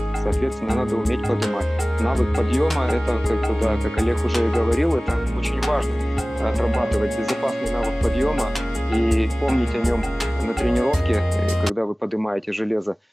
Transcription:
0.00 0.39 G#1 loud
0.00 0.67 G#2 medium
0.00 5.09 G#3 medium
0.00 0.87 C#4 medium
0.00 10.94 C#4 medium
0.00 0.14 D#4 medium
0.00 7.42 D#4 medium
0.00 0.32 G#4 medium
0.00 0.68 G#4 medium
0.14 0.49 D#4 medium
0.14 low woodblock medium
0.14 shaker soft
0.32 1.05 G#4 medium
0.32 kick loud
0.32 shaker medium
0.50 1.23 D#4 medium
0.50 shaker soft
0.68 2.14 G#2 medium
0.68 1.03 G#4 medium
0.68 kick medium
0.68 low woodblock medium
0.68 shaker medium
0.87 2.33 C#4 medium
0.87 shaker soft
1.05 1.42 G#4 medium
1.05 1.40 G#4 medium
1.05 kick medium
1.05 shaker medium
1.14 6.39 A#4 medium
1.24 1.46 G#2 medium
1.24 1.59 D#4 medium
1.24 low woodblock medium
1.24 shaker soft
1.42 1.79 G#4 medium
1.42 1.81 C5 loud
1.42 clap medium
1.42 shaker medium
1.60 2.91 D#2 loud
1.60 1.96 D#4 medium
1.60 shaker soft
1.79 2.51 G#4 medium
1.79 2.18 A#4 medium
1.79 low woodblock medium
1.79 shaker medium
1.97 2.69 D#4 medium
1.97 shaker soft
2.15 3.60 G#2 medium
2.15 2.72 G#4 medium
2.15 kick loud
2.15 shaker medium
2.34 3.80 C#4 medium
2.34 low woodblock medium
2.34 shaker soft
2.52 2.88 G#4 medium
2.52 shaker medium
2.70 3.05 D#4 medium
2.70 3.27 A#4 medium
2.70 clap medium
2.70 shaker medium
2.88 3.87 C#2 medium
2.88 3.24 G#4 medium
2.88 low woodblock medium
2.88 shaker medium
3.06 3.41 D#4 medium
3.06 shaker soft
3.24 3.97 G#4 medium
3.24 3.72 G#4 medium
3.24 kick loud
3.24 shaker medium
3.42 4.15 D#4 medium
3.42 low woodblock medium
3.42 shaker soft
3.61 5.08 G#2 medium
3.61 shaker medium
3.80 5.26 C#4 medium
3.80 shaker soft
3.98 4.96 D#2 medium
3.98 4.34 G#4 medium
3.98 4.33 G#4 medium
3.98 kick medium
3.98 low woodblock medium
3.98 shaker medium
4.16 4.51 D#4 medium
4.16 shaker soft
4.34 4.71 G#4 medium
4.34 4.87 G#4 loud
4.34 clap medium
4.34 shaker medium
4.52 4.88 D#4 medium
4.52 low woodblock medium
4.52 shaker soft
4.71 5.44 G#4 medium
4.71 kick medium
4.71 shaker medium
4.90 5.16 D#4 medium
4.90 shaker soft
5.07 5.83 A#1 medium
5.07 6.53 A#2 medium
5.07 11.70 A#3 medium
5.07 5.24 A#4 loud
5.07 kick loud
5.07 low woodblock medium
5.07 shaker medium
5.26 6.72 G#3 medium
5.26 shaker soft
5.45 5.80 G#4 medium
5.45 6.21 G#4 medium
5.45 shaker medium
5.62 5.98 C#4 medium
5.62 11.70 G#4 medium
5.62 clap medium
5.62 low woodblock medium
5.62 shaker soft
5.81 6.80 C#2 medium
5.81 6.16 G#4 medium
5.81 shaker medium
5.99 6.35 C#4 medium
5.99 11.70 F5 medium
5.99 shaker soft
6.17 6.91 G#4 medium
6.17 6.58 C5 medium
6.17 kick loud
6.17 low woodblock medium
6.17 shaker medium
6.36 7.09 C#4 medium
6.36 shaker soft
6.54 8.00 A#2 medium
6.54 7.29 C#5 loud
6.54 kick medium
6.54 shaker soft
6.73 8.19 G#3 medium
6.73 low woodblock medium
6.73 shaker soft
6.91 7.27 G#4 medium
6.91 kick medium
6.91 shaker medium
7.10 7.45 C#4 medium
7.10 shaker soft
7.28 7.63 G#4 medium
7.28 7.98 C#5 loud
7.28 clap medium
7.28 low woodblock medium
7.28 shaker medium
7.46 7.81 C#4 medium
7.46 shaker soft
7.64 8.76 F1 loud
7.64 8.38 G#4 medium
7.64 shaker medium
7.83 8.56 C#4 medium
7.83 low woodblock medium
7.83 shaker soft
8.01 9.47 A#2 medium
8.01 8.60 C#5 loud
8.01 kick loud
8.01 shaker medium
8.19 9.66 G#3 medium
8.19 shaker soft
8.38 8.75 G#4 medium
8.38 low woodblock medium
8.38 shaker medium
8.56 8.92 C#4 medium
8.56 8.78 A#4 medium
8.56 clap medium
8.56 shaker soft
8.74 9.72 C#2 medium
8.74 9.11 G#4 medium
8.74 9.22 G#4 medium
8.74 shaker medium
8.92 9.29 C#4 medium
8.92 low woodblock medium
8.92 shaker soft
9.11 9.85 G#4 medium
9.11 kick loud
9.11 shaker medium
9.30 10.02 C#4 medium
9.30 shaker soft
9.48 11.02 A#2 medium
9.48 10.54 A#4 medium
9.48 low woodblock medium
9.48 shaker soft
9.67 11.31 G#3 medium
9.67 shaker soft
9.84 10.23 F1 medium
9.84 10.21 G#4 medium
9.84 kick loud
9.84 shaker medium
10.03 10.39 C#4 medium
10.03 low woodblock medium
10.03 shaker soft
10.21 10.43 C#2 medium
10.21 10.58 G#4 medium
10.21 clap medium
10.21 shaker medium
10.40 10.75 C#4 medium
10.40 shaker soft
10.57 10.79 A#1 medium
10.57 11.70 G#4 medium
10.57 10.92 C#5 loud
10.57 kick medium
10.57 low woodblock medium
10.57 shaker medium
10.76 11.01 C#4 medium
10.76 shaker soft
10.93 11.70 F2 loud
10.93 11.70 F2 medium
10.93 11.70 F3 medium
10.93 11.29 A#4 medium
10.93 11.70 D#5 loud
10.93 kick loud
10.93 closed hi-hat medium
10.93 shaker soft
11.13 11.49 C4 medium
11.13 shaker soft
11.32 11.67 G#3 medium
11.32 shaker medium
11.48 11.70 C4 medium
11.48 closed hi-hat medium
11.48 shaker medium
11.67 clap medium
11.67 closed hi-hat medium

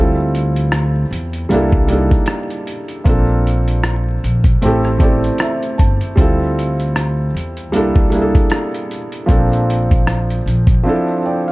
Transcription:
0.00 1.07 D2 loud
0.00 1.01 G3 medium
0.00 1.02 C4 medium
0.00 1.03 E4 medium
0.00 1.03 F4 medium
0.00 1.04 A4 medium
0.35 closed hi-hat medium
0.56 closed hi-hat soft
0.72 cross-stick loud
0.72 closed hi-hat medium
1.11 1.44 E2 medium
1.11 closed hi-hat medium
1.33 closed hi-hat soft
1.49 2.15 C2 medium
1.49 1.82 G3 medium
1.49 1.82 A#3 medium
1.49 1.83 D4 medium
1.49 1.84 E4 medium
1.49 closed hi-hat medium
1.54 1.84 A4 medium
1.72 kick medium
1.87 2.68 G3 medium
1.87 2.68 A#3 medium
1.87 2.69 D4 medium
1.87 1.97 D#4 medium
1.87 closed hi-hat medium
1.93 2.70 A4 medium
1.98 2.73 E4 medium
2.11 kick medium
2.11 closed hi-hat soft
2.26 cross-stick loud
2.26 closed hi-hat medium
2.50 closed hi-hat soft
2.67 closed hi-hat medium
2.88 closed hi-hat soft
3.04 4.19 A#1 loud
3.04 4.13 A#3 medium
3.04 4.13 C4 medium
3.04 4.14 D4 medium
3.04 4.14 F4 medium
3.04 kick loud
3.04 closed hi-hat medium
3.09 4.15 A4 medium
3.47 closed hi-hat medium
3.68 closed hi-hat soft
3.84 cross-stick loud
3.84 closed hi-hat medium
4.24 4.56 A#1 medium
4.24 closed hi-hat medium
4.44 kick medium
4.44 closed hi-hat soft
4.62 5.28 A1 medium
4.62 4.94 A3 medium
4.62 4.95 C4 medium
4.62 4.95 E4 medium
4.62 4.96 G4 medium
4.62 closed hi-hat medium
4.67 4.96 A4 medium
4.85 cross-stick soft
4.98 5.79 A3 medium
4.98 5.80 C4 medium
4.98 5.80 E4 medium
4.98 5.81 G4 medium
4.98 5.37 D5 medium
4.98 kick medium
4.98 closed hi-hat medium
5.04 5.82 A4 medium
5.24 closed hi-hat soft
5.38 5.76 E5 medium
5.38 cross-stick loud
5.38 closed hi-hat medium
5.63 closed hi-hat soft
5.78 5.98 G1 medium
5.78 6.14 A5 medium
5.78 kick loud
5.78 closed hi-hat medium
6.01 closed hi-hat soft
6.16 7.30 D2 loud
6.16 7.24 G3 medium
6.16 7.25 C4 medium
6.16 7.25 E4 medium
6.16 kick loud
6.16 closed hi-hat medium
6.20 7.26 F4 medium
6.20 7.27 A4 medium
6.59 closed hi-hat medium
6.80 closed hi-hat soft
6.96 cross-stick loud
6.96 closed hi-hat medium
7.35 7.74 E2 medium
7.35 closed hi-hat medium
7.57 closed hi-hat soft
7.72 8.39 C2 loud
7.72 8.05 G3 medium
7.72 8.06 A#3 medium
7.72 8.06 D4 medium
7.72 8.07 E4 medium
7.72 closed hi-hat medium
7.77 8.07 A4 medium
7.96 kick medium
8.10 8.91 G3 medium
8.10 8.92 A#3 medium
8.10 8.92 D4 medium
8.10 closed hi-hat medium
8.14 8.93 E4 medium
8.14 8.21 G#4 medium
8.22 8.97 A4 medium
8.35 kick medium
8.35 closed hi-hat soft
8.50 cross-stick loud
8.50 closed hi-hat medium
8.74 closed hi-hat soft
8.91 closed hi-hat medium
9.12 closed hi-hat soft
9.26 10.42 A#1 loud
9.26 10.35 F3 medium
9.26 10.36 A#3 medium
9.26 10.36 C4 medium
9.26 10.37 D4 medium
9.26 kick loud
9.26 closed hi-hat medium
9.31 10.38 A4 medium
9.53 closed hi-hat soft
9.70 closed hi-hat medium
9.91 kick medium
9.91 closed hi-hat soft
10.07 cross-stick loud
10.07 closed hi-hat medium
10.30 closed hi-hat soft
10.46 10.79 A#1 medium
10.46 closed hi-hat medium
10.67 kick medium
10.67 closed hi-hat soft
10.83 11.16 F3 medium
10.83 11.17 C4 medium
10.83 11.18 D4 medium
10.83 11.18 E4 medium
10.89 11.19 A4 medium
11.26 11.46 D5 medium
11.26 11.46 G5 medium
11.48 11.51 F5 medium

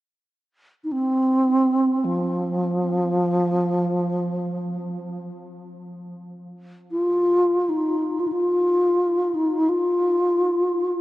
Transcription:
0.84 0.93 D#4 medium
0.92 2.06 C4 medium
2.04 5.30 F3 medium
6.91 7.71 F4 medium
7.69 8.21 D#4 medium
8.20 8.29 F4 medium
8.27 8.34 D#4 medium
8.32 9.36 F4 medium
9.35 9.70 D#4 medium
9.69 11.01 F4 medium

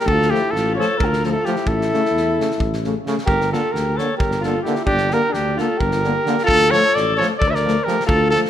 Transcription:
0.00 0.13 G4 medium
0.05 0.31 D2 loud
0.05 0.32 A4 loud
0.05 kick medium
0.12 0.36 F4 medium
0.22 snare soft
0.30 0.40 F3 medium
0.30 0.40 A3 medium
0.30 0.53 G4 medium
0.34 0.57 E4 medium
0.34 snare soft
0.51 0.78 A1 medium
0.51 0.75 A4 medium
0.56 0.79 F4 medium
0.56 snare soft
0.76 0.87 F3 medium
0.76 0.87 A3 medium
0.76 0.99 C#5 medium
0.80 1.06 A4 medium
0.80 snare soft
0.98 1.36 D2 medium
0.98 1.26 A#4 medium
0.98 kick medium
1.04 1.28 F4 medium
1.13 snare soft
1.24 1.33 F3 medium
1.24 1.34 A3 medium
1.24 1.34 F4 medium
1.24 1.27 A4 medium
1.24 snare soft
1.32 1.41 E4 medium
1.32 1.47 A4 medium
1.39 1.53 F4 medium
1.45 1.55 F3 medium
1.45 1.55 A3 medium
1.45 1.70 G4 medium
1.45 snare soft
1.51 1.73 E4 medium
1.56 snare soft
1.66 1.92 A1 medium
1.66 2.84 A4 medium
1.66 kick medium
1.73 2.87 E4 medium
1.81 snare soft
1.93 2.01 C#3 medium
1.93 2.02 A3 medium
1.93 snare soft
2.05 snare soft
2.11 2.38 E2 medium
2.17 snare soft
2.38 2.47 C#3 medium
2.38 2.48 A3 soft
2.38 snare soft
2.51 snare soft
2.58 2.95 A1 medium
2.58 kick medium
2.73 snare soft
2.84 2.93 C#3 medium
2.84 2.94 A3 medium
2.84 snare soft
3.06 3.15 C#3 medium
3.06 3.16 A3 medium
3.06 snare soft
3.18 snare soft
3.26 3.53 G1 medium
3.26 3.49 G4 medium
3.26 3.49 A#4 medium
3.26 kick medium
3.41 snare soft
3.52 3.61 D3 medium
3.52 3.62 A#3 medium
3.52 3.76 F4 medium
3.52 3.74 A4 medium
3.52 snare soft
3.72 3.99 D2 medium
3.72 3.97 G4 medium
3.72 4.00 A#4 medium
3.72 snare soft
3.96 4.07 D3 medium
3.96 4.16 A4 medium
3.96 4.17 C#5 medium
3.96 snare soft
4.01 4.09 A#3 soft
4.17 4.40 G4 medium
4.17 4.41 A#4 medium
4.17 kick medium
4.21 4.58 G1 medium
4.31 snare soft
4.41 4.53 D3 medium
4.41 4.62 F4 medium
4.41 4.62 A4 medium
4.41 snare soft
4.45 4.54 A#3 medium
4.62 4.74 D3 medium
4.62 4.85 E4 medium
4.62 4.84 G4 medium
4.62 snare soft
4.66 4.75 A#3 medium
4.75 snare soft
4.86 5.13 G1 loud
4.86 5.11 D4 medium
4.86 5.15 G4 loud
4.86 kick medium
4.97 snare soft
5.10 5.20 D3 medium
5.10 5.21 A#3 medium
5.10 5.31 G4 medium
5.10 5.35 A#4 medium
5.10 snare soft
5.30 5.56 D4 medium
5.30 5.58 G4 medium
5.34 5.60 D2 medium
5.34 snare soft
5.57 5.67 D3 medium
5.57 5.69 A#3 medium
5.57 5.79 F4 medium
5.57 5.81 A4 medium
5.57 snare soft
5.77 6.18 G1 loud
5.77 6.43 G4 medium
5.77 6.44 A#4 medium
5.77 kick medium
5.91 snare soft
6.04 6.12 D3 medium
6.04 6.15 A#3 medium
6.04 snare soft
6.26 6.35 D3 medium
6.26 6.36 A#3 medium
6.26 snare soft
6.38 snare soft
6.44 6.72 F4 medium
6.44 6.73 A4 loud
6.48 6.74 D2 medium
6.48 kick medium
6.61 snare soft
6.71 6.80 F3 medium
6.71 6.94 A4 medium
6.71 6.97 C#5 loud
6.71 snare soft
6.75 6.83 A3 medium
6.94 7.21 A1 medium
6.94 7.19 A4 medium
6.94 7.16 D5 medium
6.94 snare soft
7.17 7.28 F3 medium
7.17 7.29 A4 medium
7.17 7.27 C#5 medium
7.21 7.31 A3 medium
7.21 snare soft
7.38 7.78 D2 medium
7.38 7.50 A4 medium
7.38 7.52 D5 medium
7.38 kick medium
7.48 7.55 C#5 medium
7.48 7.57 E5 medium
7.53 7.88 A#4 medium
7.53 7.86 D5 medium
7.53 snare soft
7.64 7.73 F3 medium
7.64 7.76 A3 medium
7.64 snare soft
7.84 7.96 F3 medium
7.84 8.06 G4 medium
7.84 8.06 A#4 medium
7.84 snare soft
7.90 7.98 A3 medium
8.00 snare soft
8.07 8.33 D2 loud
8.07 8.30 F4 medium
8.07 8.30 A4 loud
8.07 kick loud
8.31 8.42 F3 medium
8.31 8.42 F4 medium
8.31 8.41 A4 loud
8.35 8.43 A3 medium
8.35 snare soft
8.45 snare soft

